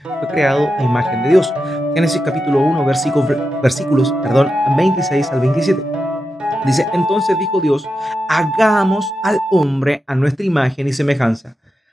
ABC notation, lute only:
X:1
M:2/4
L:1/16
Q:1/4=124
K:Emix
V:1 name="Lute" clef=bass
E,2 F,2 G,2 A,2 | F,2 E,2 D,4 | E,2 F,2 G,2 F,2 | E,2 D, E, E,2 D,2 |
E,2 F,2 G,2 A,2 | F,2 E,2 D,2 D,2 | E,2 z2 G, A, G,2 | A,6 z2 |
A,8- | A,8 |]